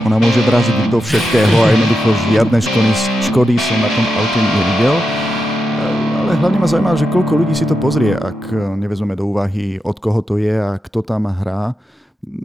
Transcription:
0, 0, Header, 1, 2, 480
1, 0, Start_track
1, 0, Key_signature, -1, "minor"
1, 0, Tempo, 610998
1, 1370, Time_signature, 4, 2, 24, 8
1, 8261, End_track
2, 0, Start_track
2, 0, Title_t, "Overdriven electric guitar"
2, 0, Program_c, 0, 29
2, 0, Note_on_c, 0, 38, 75
2, 0, Note_on_c, 0, 45, 82
2, 128, Note_off_c, 0, 38, 0
2, 130, Note_off_c, 0, 45, 0
2, 173, Note_on_c, 0, 48, 89
2, 179, Note_on_c, 0, 55, 98
2, 180, Note_on_c, 0, 60, 111
2, 645, Note_off_c, 0, 48, 0
2, 647, Note_off_c, 0, 55, 0
2, 648, Note_off_c, 0, 60, 0
2, 657, Note_on_c, 0, 38, 75
2, 661, Note_on_c, 0, 45, 76
2, 846, Note_off_c, 0, 38, 0
2, 848, Note_off_c, 0, 45, 0
2, 891, Note_on_c, 0, 40, 89
2, 897, Note_on_c, 0, 47, 99
2, 900, Note_on_c, 0, 52, 109
2, 1124, Note_off_c, 0, 40, 0
2, 1126, Note_off_c, 0, 47, 0
2, 1128, Note_off_c, 0, 52, 0
2, 1128, Note_on_c, 0, 38, 106
2, 1133, Note_on_c, 0, 45, 108
2, 1139, Note_on_c, 0, 50, 117
2, 1357, Note_off_c, 0, 38, 0
2, 1364, Note_off_c, 0, 45, 0
2, 1366, Note_on_c, 0, 38, 104
2, 1367, Note_off_c, 0, 50, 0
2, 1374, Note_on_c, 0, 45, 104
2, 1377, Note_on_c, 0, 50, 107
2, 1840, Note_off_c, 0, 38, 0
2, 1844, Note_off_c, 0, 45, 0
2, 1845, Note_off_c, 0, 50, 0
2, 1853, Note_on_c, 0, 38, 78
2, 1854, Note_on_c, 0, 45, 75
2, 2043, Note_off_c, 0, 38, 0
2, 2044, Note_off_c, 0, 45, 0
2, 2093, Note_on_c, 0, 48, 98
2, 2097, Note_on_c, 0, 55, 91
2, 2100, Note_on_c, 0, 60, 112
2, 2563, Note_off_c, 0, 48, 0
2, 2565, Note_off_c, 0, 55, 0
2, 2567, Note_off_c, 0, 60, 0
2, 2574, Note_on_c, 0, 38, 68
2, 2578, Note_on_c, 0, 45, 72
2, 2764, Note_off_c, 0, 38, 0
2, 2766, Note_off_c, 0, 45, 0
2, 2808, Note_on_c, 0, 40, 85
2, 2814, Note_on_c, 0, 47, 98
2, 2816, Note_on_c, 0, 52, 107
2, 3041, Note_off_c, 0, 40, 0
2, 3044, Note_off_c, 0, 47, 0
2, 3045, Note_off_c, 0, 52, 0
2, 3053, Note_on_c, 0, 38, 97
2, 3060, Note_on_c, 0, 45, 99
2, 3065, Note_on_c, 0, 50, 105
2, 3274, Note_off_c, 0, 38, 0
2, 3283, Note_on_c, 0, 38, 103
2, 3285, Note_off_c, 0, 45, 0
2, 3289, Note_off_c, 0, 50, 0
2, 3295, Note_on_c, 0, 45, 108
2, 3302, Note_on_c, 0, 50, 113
2, 3307, Note_on_c, 0, 57, 116
2, 3316, Note_on_c, 0, 65, 109
2, 6387, Note_off_c, 0, 38, 0
2, 6392, Note_off_c, 0, 45, 0
2, 6396, Note_off_c, 0, 50, 0
2, 6398, Note_off_c, 0, 57, 0
2, 6403, Note_off_c, 0, 65, 0
2, 8261, End_track
0, 0, End_of_file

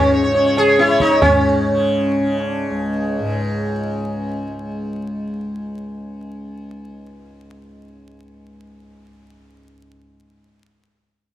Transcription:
0, 0, Header, 1, 4, 480
1, 0, Start_track
1, 0, Tempo, 430725
1, 1357, Time_signature, 5, 2, 24, 8
1, 12638, End_track
2, 0, Start_track
2, 0, Title_t, "Sitar"
2, 0, Program_c, 0, 104
2, 0, Note_on_c, 0, 61, 77
2, 125, Note_off_c, 0, 61, 0
2, 142, Note_on_c, 0, 73, 42
2, 243, Note_off_c, 0, 73, 0
2, 256, Note_on_c, 0, 73, 41
2, 371, Note_off_c, 0, 73, 0
2, 385, Note_on_c, 0, 73, 42
2, 501, Note_off_c, 0, 73, 0
2, 515, Note_on_c, 0, 73, 44
2, 646, Note_on_c, 0, 68, 114
2, 738, Note_off_c, 0, 73, 0
2, 756, Note_on_c, 0, 73, 43
2, 882, Note_on_c, 0, 64, 93
2, 888, Note_off_c, 0, 68, 0
2, 979, Note_off_c, 0, 73, 0
2, 995, Note_on_c, 0, 73, 45
2, 1103, Note_off_c, 0, 64, 0
2, 1126, Note_on_c, 0, 63, 98
2, 1220, Note_off_c, 0, 73, 0
2, 1243, Note_on_c, 0, 73, 43
2, 1356, Note_off_c, 0, 63, 0
2, 1360, Note_on_c, 0, 61, 86
2, 1464, Note_off_c, 0, 73, 0
2, 2697, Note_off_c, 0, 61, 0
2, 2697, Note_on_c, 0, 62, 86
2, 3065, Note_off_c, 0, 62, 0
2, 3065, Note_on_c, 0, 61, 86
2, 3455, Note_off_c, 0, 61, 0
2, 3455, Note_on_c, 0, 62, 86
2, 3823, Note_off_c, 0, 62, 0
2, 3823, Note_on_c, 0, 61, 86
2, 5154, Note_off_c, 0, 61, 0
2, 12638, End_track
3, 0, Start_track
3, 0, Title_t, "Tanpura"
3, 0, Program_c, 1, 104
3, 0, Note_on_c, 1, 37, 75
3, 0, Note_on_c, 1, 44, 75
3, 0, Note_on_c, 1, 49, 70
3, 310, Note_off_c, 1, 49, 0
3, 310, Note_on_c, 1, 49, 69
3, 882, Note_off_c, 1, 49, 0
3, 882, Note_on_c, 1, 49, 68
3, 1348, Note_off_c, 1, 44, 0
3, 1348, Note_on_c, 1, 44, 67
3, 1897, Note_off_c, 1, 49, 0
3, 1897, Note_on_c, 1, 49, 70
3, 2453, Note_off_c, 1, 49, 0
3, 2453, Note_on_c, 1, 49, 63
3, 3004, Note_off_c, 1, 37, 0
3, 3009, Note_on_c, 1, 37, 67
3, 3558, Note_off_c, 1, 44, 0
3, 3558, Note_on_c, 1, 44, 65
3, 10421, Note_off_c, 1, 49, 0
3, 10977, Note_off_c, 1, 37, 0
3, 11526, Note_off_c, 1, 44, 0
3, 12638, End_track
4, 0, Start_track
4, 0, Title_t, "Tabla"
4, 637, Note_on_c, 9, 60, 88
4, 749, Note_off_c, 9, 60, 0
4, 879, Note_on_c, 9, 62, 87
4, 990, Note_off_c, 9, 62, 0
4, 1116, Note_on_c, 9, 37, 85
4, 1227, Note_off_c, 9, 37, 0
4, 1359, Note_on_c, 9, 60, 122
4, 1359, Note_on_c, 9, 64, 117
4, 1471, Note_off_c, 9, 60, 0
4, 1471, Note_off_c, 9, 64, 0
4, 12638, End_track
0, 0, End_of_file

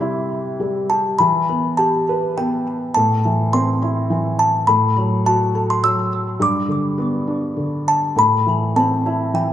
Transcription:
0, 0, Header, 1, 3, 480
1, 0, Start_track
1, 0, Tempo, 594059
1, 955, Time_signature, 3, 2, 24, 8
1, 1910, Tempo, 575816
1, 5750, Tempo, 592300
1, 7819, End_track
2, 0, Start_track
2, 0, Title_t, "Music box"
2, 0, Program_c, 0, 10
2, 0, Note_on_c, 0, 84, 71
2, 442, Note_off_c, 0, 84, 0
2, 724, Note_on_c, 0, 81, 61
2, 958, Note_on_c, 0, 83, 74
2, 967, Note_off_c, 0, 81, 0
2, 1433, Note_on_c, 0, 81, 66
2, 1449, Note_off_c, 0, 83, 0
2, 1920, Note_on_c, 0, 79, 65
2, 1924, Note_off_c, 0, 81, 0
2, 2368, Note_off_c, 0, 79, 0
2, 2394, Note_on_c, 0, 81, 82
2, 2884, Note_on_c, 0, 84, 86
2, 2894, Note_off_c, 0, 81, 0
2, 3600, Note_on_c, 0, 81, 83
2, 3619, Note_off_c, 0, 84, 0
2, 3819, Note_off_c, 0, 81, 0
2, 3834, Note_on_c, 0, 83, 87
2, 4281, Note_off_c, 0, 83, 0
2, 4327, Note_on_c, 0, 81, 78
2, 4655, Note_off_c, 0, 81, 0
2, 4693, Note_on_c, 0, 84, 85
2, 4804, Note_off_c, 0, 84, 0
2, 4805, Note_on_c, 0, 88, 91
2, 5288, Note_off_c, 0, 88, 0
2, 5292, Note_on_c, 0, 86, 89
2, 6209, Note_off_c, 0, 86, 0
2, 6487, Note_on_c, 0, 81, 73
2, 6727, Note_off_c, 0, 81, 0
2, 6735, Note_on_c, 0, 83, 86
2, 7203, Note_on_c, 0, 81, 71
2, 7219, Note_off_c, 0, 83, 0
2, 7644, Note_off_c, 0, 81, 0
2, 7677, Note_on_c, 0, 79, 72
2, 7819, Note_off_c, 0, 79, 0
2, 7819, End_track
3, 0, Start_track
3, 0, Title_t, "Felt piano"
3, 0, Program_c, 1, 0
3, 0, Control_c, 1, 64, 127
3, 0, Note_on_c, 1, 48, 65
3, 0, Note_on_c, 1, 55, 48
3, 1, Note_on_c, 1, 64, 53
3, 470, Note_off_c, 1, 55, 0
3, 482, Note_on_c, 1, 55, 42
3, 728, Note_on_c, 1, 67, 44
3, 927, Note_off_c, 1, 48, 0
3, 932, Note_off_c, 1, 64, 0
3, 946, Note_off_c, 1, 55, 0
3, 955, Note_off_c, 1, 67, 0
3, 965, Control_c, 1, 64, 0
3, 969, Note_on_c, 1, 52, 62
3, 1126, Control_c, 1, 64, 127
3, 1205, Note_on_c, 1, 59, 48
3, 1441, Note_on_c, 1, 67, 47
3, 1689, Note_on_c, 1, 71, 55
3, 1909, Note_off_c, 1, 59, 0
3, 1921, Note_on_c, 1, 59, 50
3, 2370, Note_off_c, 1, 52, 0
3, 2371, Note_off_c, 1, 67, 0
3, 2383, Note_off_c, 1, 71, 0
3, 2387, Note_off_c, 1, 59, 0
3, 2407, Control_c, 1, 64, 0
3, 2408, Note_on_c, 1, 45, 61
3, 2528, Control_c, 1, 64, 127
3, 2651, Note_on_c, 1, 52, 51
3, 2886, Note_on_c, 1, 60, 52
3, 3125, Note_on_c, 1, 64, 48
3, 3345, Note_off_c, 1, 52, 0
3, 3358, Note_on_c, 1, 52, 52
3, 3807, Note_off_c, 1, 45, 0
3, 3808, Note_off_c, 1, 60, 0
3, 3814, Note_off_c, 1, 64, 0
3, 3819, Note_off_c, 1, 52, 0
3, 3838, Note_on_c, 1, 45, 69
3, 3846, Control_c, 1, 64, 0
3, 3989, Control_c, 1, 64, 127
3, 4079, Note_on_c, 1, 54, 52
3, 4322, Note_on_c, 1, 66, 57
3, 4565, Note_on_c, 1, 69, 49
3, 4785, Note_off_c, 1, 54, 0
3, 4798, Note_on_c, 1, 54, 47
3, 5236, Note_off_c, 1, 45, 0
3, 5243, Note_off_c, 1, 66, 0
3, 5251, Note_off_c, 1, 69, 0
3, 5256, Note_off_c, 1, 54, 0
3, 5271, Note_on_c, 1, 43, 66
3, 5277, Control_c, 1, 64, 0
3, 5419, Control_c, 1, 64, 127
3, 5509, Note_on_c, 1, 50, 49
3, 5756, Note_on_c, 1, 59, 55
3, 5995, Note_on_c, 1, 62, 43
3, 6220, Note_off_c, 1, 50, 0
3, 6233, Note_on_c, 1, 50, 46
3, 6683, Note_off_c, 1, 43, 0
3, 6688, Note_off_c, 1, 59, 0
3, 6696, Note_off_c, 1, 62, 0
3, 6700, Note_off_c, 1, 50, 0
3, 6713, Note_on_c, 1, 45, 66
3, 6722, Control_c, 1, 64, 0
3, 6864, Control_c, 1, 64, 127
3, 6961, Note_on_c, 1, 52, 47
3, 7199, Note_on_c, 1, 60, 55
3, 7441, Note_on_c, 1, 64, 49
3, 7656, Note_off_c, 1, 52, 0
3, 7668, Note_on_c, 1, 52, 51
3, 7819, Note_off_c, 1, 45, 0
3, 7819, Note_off_c, 1, 52, 0
3, 7819, Note_off_c, 1, 60, 0
3, 7819, Note_off_c, 1, 64, 0
3, 7819, End_track
0, 0, End_of_file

